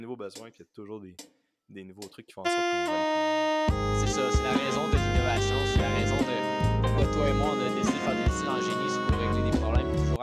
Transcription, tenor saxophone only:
2.46 2.89 F4 medium
2.87 3.72 D#4 loud
3.71 4.05 G#4 loud
4.06 4.15 G4 medium
4.13 4.98 G#4 loud
4.96 5.39 F4 loud
5.38 5.81 G4 loud
5.80 6.23 F4 medium
6.21 6.78 D#4 medium
6.97 7.05 G4 medium
7.04 7.45 G#4 loud
7.45 7.89 G#4 medium
7.88 8.30 F4 loud
8.29 9.95 F#4 medium

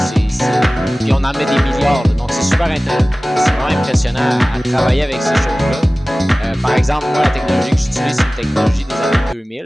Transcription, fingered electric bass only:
0.16 0.36 B1 loud
0.40 0.78 B2 medium
0.77 0.85 F#2 medium
0.87 0.98 B2 medium
1.00 1.09 A2 loud
1.10 1.22 F#2 loud
1.81 1.93 C#2 loud
2.05 2.16 E2 loud
2.18 2.27 F#1 medium
2.42 2.51 F#2 medium
2.65 2.74 F#2 loud
2.76 2.87 B1 loud
2.99 3.11 B1 loud
3.70 3.81 F#2 loud
3.94 4.14 B1 loud
4.18 4.43 B2 medium
4.41 4.52 B1 medium
4.54 4.63 B2 loud
4.65 4.76 B2 medium
4.78 4.87 A1 medium
4.88 5.00 F#2 loud
5.59 5.70 C#2 loud
5.83 5.94 E2 loud
5.96 6.05 F#1 medium
6.20 6.29 F#2 medium
6.43 6.52 F#2 loud
6.54 6.65 B1 loud
6.77 6.88 B1 loud
7.48 7.59 F#2 loud
7.72 7.92 B1 loud
7.96 8.16 B2 medium
8.43 8.54 D2 medium
8.56 8.65 G#2 loud

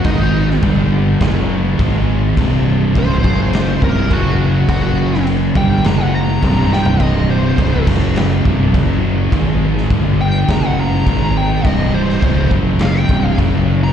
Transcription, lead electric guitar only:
0.05 0.61 D#4 loud
2.98 3.81 C5 loud
3.84 4.11 A#4 loud
4.13 4.68 F#4 loud
4.69 5.25 F#4 loud
5.57 5.84 G5 loud
5.87 6.02 A#5 medium
6.02 6.15 F#5 loud
6.15 6.71 A#5 medium
6.73 7.01 G5 medium
7.01 7.29 D#5 loud
7.30 7.86 C5 loud
10.21 10.49 G5 loud
10.51 10.66 A#5 medium
10.66 10.79 F#5 loud
10.80 11.35 A#5 medium
11.37 11.65 G5 loud
11.65 11.93 D#5 loud
11.94 12.50 C5 loud
12.83 12.95 F5 medium
12.96 13.26 G5 loud
13.26 13.38 F5 loud
13.84 13.93 A#5 loud

